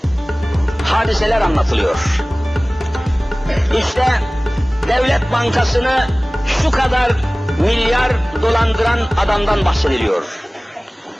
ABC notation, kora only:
X:1
M:4/4
L:1/16
Q:"Swing 16ths" 1/4=119
K:Dm
V:1 name="Kora"
z D z d z A z C z D z F z A z C | z D z d z A z C z D z F z A z C | z D z d z A z C z D z E z A z C | z D z d z A z C z D z d z D F A |
z D z d z A z C z D z F z A z C |]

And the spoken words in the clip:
hadiseler anlatılıyor. İşte devlet bankasını şu kadar milyar dolandıran adamdan bahsediliyor.